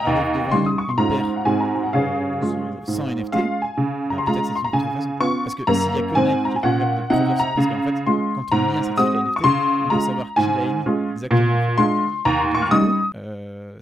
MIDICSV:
0, 0, Header, 1, 2, 480
1, 0, Start_track
1, 0, Key_signature, -5, "major"
1, 0, Tempo, 468750
1, 47, Time_signature, 4, 2, 24, 8
1, 13436, End_track
2, 0, Start_track
2, 0, Title_t, "Honky-tonk piano"
2, 0, Program_c, 0, 3
2, 0, Note_on_c, 0, 75, 72
2, 0, Note_on_c, 0, 79, 67
2, 0, Note_on_c, 0, 82, 86
2, 69, Note_on_c, 0, 39, 89
2, 253, Control_c, 0, 64, 127
2, 468, Note_off_c, 0, 39, 0
2, 505, Note_off_c, 0, 75, 0
2, 505, Note_off_c, 0, 79, 0
2, 527, Note_on_c, 0, 84, 87
2, 535, Note_on_c, 0, 61, 46
2, 536, Note_on_c, 0, 55, 50
2, 539, Note_off_c, 0, 82, 0
2, 540, Control_c, 0, 64, 0
2, 541, Note_on_c, 0, 63, 43
2, 678, Note_on_c, 0, 87, 63
2, 680, Note_off_c, 0, 84, 0
2, 797, Note_off_c, 0, 55, 0
2, 797, Note_off_c, 0, 61, 0
2, 802, Note_off_c, 0, 63, 0
2, 802, Note_on_c, 0, 85, 63
2, 831, Note_off_c, 0, 87, 0
2, 905, Note_off_c, 0, 85, 0
2, 912, Note_on_c, 0, 84, 54
2, 999, Note_on_c, 0, 44, 70
2, 1000, Note_on_c, 0, 56, 43
2, 1001, Note_on_c, 0, 82, 81
2, 1003, Note_off_c, 0, 84, 0
2, 1009, Note_on_c, 0, 61, 43
2, 1010, Note_on_c, 0, 65, 48
2, 1226, Control_c, 0, 64, 127
2, 1266, Note_off_c, 0, 56, 0
2, 1273, Note_off_c, 0, 61, 0
2, 1273, Note_off_c, 0, 65, 0
2, 1394, Note_on_c, 0, 78, 43
2, 1396, Note_off_c, 0, 82, 0
2, 1410, Note_off_c, 0, 44, 0
2, 1485, Note_off_c, 0, 78, 0
2, 1488, Note_on_c, 0, 80, 70
2, 1489, Note_on_c, 0, 44, 72
2, 1493, Note_on_c, 0, 56, 38
2, 1496, Note_on_c, 0, 60, 47
2, 1499, Note_on_c, 0, 66, 42
2, 1503, Control_c, 0, 64, 0
2, 1640, Note_off_c, 0, 80, 0
2, 1642, Note_on_c, 0, 82, 52
2, 1658, Control_c, 0, 64, 127
2, 1755, Note_off_c, 0, 56, 0
2, 1758, Note_off_c, 0, 60, 0
2, 1760, Note_off_c, 0, 66, 0
2, 1791, Note_on_c, 0, 80, 48
2, 1793, Note_off_c, 0, 82, 0
2, 1877, Note_on_c, 0, 78, 48
2, 1879, Note_off_c, 0, 80, 0
2, 1896, Note_off_c, 0, 44, 0
2, 1966, Note_off_c, 0, 78, 0
2, 1978, Note_on_c, 0, 77, 70
2, 1982, Control_c, 0, 64, 0
2, 1986, Note_on_c, 0, 49, 78
2, 1995, Note_on_c, 0, 73, 50
2, 2001, Note_on_c, 0, 68, 54
2, 2156, Control_c, 0, 64, 127
2, 2386, Note_off_c, 0, 49, 0
2, 2462, Control_c, 0, 64, 0
2, 2469, Note_on_c, 0, 56, 38
2, 2478, Note_on_c, 0, 61, 41
2, 2480, Note_on_c, 0, 65, 43
2, 2727, Note_off_c, 0, 56, 0
2, 2734, Note_off_c, 0, 61, 0
2, 2735, Note_off_c, 0, 65, 0
2, 2945, Note_on_c, 0, 44, 54
2, 3346, Note_off_c, 0, 44, 0
2, 3389, Note_off_c, 0, 77, 0
2, 3404, Note_on_c, 0, 77, 73
2, 3406, Note_on_c, 0, 56, 36
2, 3409, Note_on_c, 0, 61, 39
2, 3419, Note_on_c, 0, 65, 49
2, 3671, Note_off_c, 0, 56, 0
2, 3673, Note_off_c, 0, 61, 0
2, 3680, Note_off_c, 0, 65, 0
2, 3686, Note_off_c, 0, 73, 0
2, 3689, Note_off_c, 0, 68, 0
2, 3704, Note_on_c, 0, 80, 58
2, 3711, Note_off_c, 0, 77, 0
2, 3865, Note_on_c, 0, 49, 81
2, 4094, Control_c, 0, 64, 127
2, 4189, Note_off_c, 0, 80, 0
2, 4201, Note_on_c, 0, 82, 55
2, 4282, Note_on_c, 0, 84, 66
2, 4284, Note_off_c, 0, 49, 0
2, 4285, Note_off_c, 0, 82, 0
2, 4369, Note_off_c, 0, 84, 0
2, 4372, Note_on_c, 0, 56, 46
2, 4374, Note_on_c, 0, 82, 79
2, 4375, Note_on_c, 0, 61, 42
2, 4375, Note_on_c, 0, 65, 51
2, 4380, Control_c, 0, 64, 0
2, 4635, Note_off_c, 0, 56, 0
2, 4638, Note_off_c, 0, 61, 0
2, 4638, Note_off_c, 0, 65, 0
2, 4664, Note_on_c, 0, 84, 66
2, 4676, Note_off_c, 0, 82, 0
2, 4756, Note_on_c, 0, 82, 64
2, 4757, Note_off_c, 0, 84, 0
2, 4844, Note_on_c, 0, 49, 77
2, 4847, Note_off_c, 0, 82, 0
2, 4847, Note_on_c, 0, 80, 77
2, 5022, Control_c, 0, 64, 127
2, 5255, Note_off_c, 0, 49, 0
2, 5327, Note_on_c, 0, 59, 50
2, 5329, Note_off_c, 0, 80, 0
2, 5330, Note_on_c, 0, 85, 83
2, 5331, Note_on_c, 0, 61, 40
2, 5337, Note_on_c, 0, 65, 48
2, 5343, Control_c, 0, 64, 0
2, 5592, Note_off_c, 0, 59, 0
2, 5595, Note_off_c, 0, 61, 0
2, 5599, Note_off_c, 0, 65, 0
2, 5808, Note_on_c, 0, 82, 91
2, 5810, Note_off_c, 0, 85, 0
2, 5810, Note_on_c, 0, 42, 74
2, 5826, Note_on_c, 0, 58, 67
2, 6035, Control_c, 0, 64, 127
2, 6195, Note_off_c, 0, 42, 0
2, 6204, Note_off_c, 0, 58, 0
2, 6289, Note_off_c, 0, 82, 0
2, 6299, Note_on_c, 0, 80, 90
2, 6303, Control_c, 0, 64, 0
2, 6306, Note_on_c, 0, 44, 66
2, 6318, Note_on_c, 0, 60, 77
2, 6599, Note_off_c, 0, 80, 0
2, 6605, Note_on_c, 0, 82, 60
2, 6684, Note_off_c, 0, 44, 0
2, 6688, Note_off_c, 0, 82, 0
2, 6691, Note_off_c, 0, 60, 0
2, 6716, Note_on_c, 0, 80, 62
2, 6787, Note_off_c, 0, 80, 0
2, 6790, Note_on_c, 0, 78, 82
2, 6791, Note_on_c, 0, 46, 70
2, 6806, Note_on_c, 0, 61, 69
2, 7167, Note_off_c, 0, 46, 0
2, 7176, Note_off_c, 0, 61, 0
2, 7256, Note_off_c, 0, 78, 0
2, 7271, Note_on_c, 0, 78, 87
2, 7274, Note_on_c, 0, 48, 73
2, 7287, Note_on_c, 0, 63, 76
2, 7566, Note_off_c, 0, 78, 0
2, 7573, Note_on_c, 0, 82, 88
2, 7649, Note_off_c, 0, 48, 0
2, 7657, Note_off_c, 0, 63, 0
2, 7756, Note_on_c, 0, 49, 88
2, 7908, Control_c, 0, 64, 127
2, 8154, Note_off_c, 0, 49, 0
2, 8220, Note_off_c, 0, 82, 0
2, 8222, Control_c, 0, 64, 0
2, 8259, Note_on_c, 0, 84, 72
2, 8260, Note_on_c, 0, 56, 47
2, 8262, Note_on_c, 0, 61, 47
2, 8264, Note_on_c, 0, 65, 50
2, 8511, Note_off_c, 0, 56, 0
2, 8512, Note_off_c, 0, 61, 0
2, 8513, Note_off_c, 0, 65, 0
2, 8715, Note_off_c, 0, 84, 0
2, 8720, Note_on_c, 0, 82, 90
2, 8723, Note_on_c, 0, 44, 83
2, 8913, Control_c, 0, 64, 127
2, 9118, Note_off_c, 0, 44, 0
2, 9186, Note_off_c, 0, 82, 0
2, 9186, Control_c, 0, 64, 0
2, 9191, Note_on_c, 0, 56, 50
2, 9191, Note_on_c, 0, 87, 99
2, 9202, Note_on_c, 0, 60, 58
2, 9207, Note_on_c, 0, 66, 54
2, 9449, Note_off_c, 0, 56, 0
2, 9457, Note_off_c, 0, 60, 0
2, 9461, Note_off_c, 0, 66, 0
2, 9573, Note_off_c, 0, 87, 0
2, 9587, Note_on_c, 0, 85, 71
2, 9663, Note_off_c, 0, 85, 0
2, 9664, Note_on_c, 0, 84, 113
2, 9666, Note_on_c, 0, 49, 100
2, 9821, Control_c, 0, 64, 127
2, 10068, Note_off_c, 0, 49, 0
2, 10138, Note_off_c, 0, 84, 0
2, 10139, Note_on_c, 0, 82, 82
2, 10146, Note_on_c, 0, 56, 53
2, 10147, Control_c, 0, 64, 0
2, 10152, Note_on_c, 0, 61, 46
2, 10155, Note_on_c, 0, 65, 53
2, 10406, Note_off_c, 0, 56, 0
2, 10410, Note_off_c, 0, 61, 0
2, 10412, Note_off_c, 0, 65, 0
2, 10612, Note_on_c, 0, 80, 95
2, 10616, Note_off_c, 0, 82, 0
2, 10620, Note_on_c, 0, 44, 76
2, 11025, Note_off_c, 0, 44, 0
2, 11092, Note_off_c, 0, 80, 0
2, 11119, Note_on_c, 0, 65, 59
2, 11121, Note_on_c, 0, 61, 55
2, 11122, Note_on_c, 0, 56, 54
2, 11376, Note_off_c, 0, 65, 0
2, 11377, Note_off_c, 0, 56, 0
2, 11377, Note_off_c, 0, 61, 0
2, 11577, Note_on_c, 0, 46, 101
2, 11741, Control_c, 0, 64, 127
2, 11983, Note_off_c, 0, 46, 0
2, 12059, Note_on_c, 0, 84, 98
2, 12061, Note_on_c, 0, 56, 53
2, 12066, Control_c, 0, 64, 0
2, 12067, Note_on_c, 0, 62, 60
2, 12077, Note_on_c, 0, 65, 61
2, 12323, Note_off_c, 0, 56, 0
2, 12327, Note_off_c, 0, 62, 0
2, 12334, Note_off_c, 0, 65, 0
2, 12535, Note_off_c, 0, 84, 0
2, 12547, Note_on_c, 0, 82, 92
2, 12548, Note_on_c, 0, 39, 97
2, 12691, Note_off_c, 0, 82, 0
2, 12699, Note_on_c, 0, 84, 55
2, 12754, Control_c, 0, 64, 127
2, 12844, Note_off_c, 0, 84, 0
2, 12847, Note_on_c, 0, 85, 80
2, 12922, Note_on_c, 0, 89, 61
2, 12929, Note_off_c, 0, 85, 0
2, 12949, Note_off_c, 0, 39, 0
2, 13010, Note_off_c, 0, 89, 0
2, 13017, Note_on_c, 0, 87, 107
2, 13020, Control_c, 0, 64, 0
2, 13020, Note_on_c, 0, 55, 56
2, 13021, Note_on_c, 0, 61, 51
2, 13023, Note_on_c, 0, 63, 69
2, 13282, Note_off_c, 0, 55, 0
2, 13282, Note_off_c, 0, 61, 0
2, 13284, Note_off_c, 0, 63, 0
2, 13436, Note_off_c, 0, 87, 0
2, 13436, End_track
0, 0, End_of_file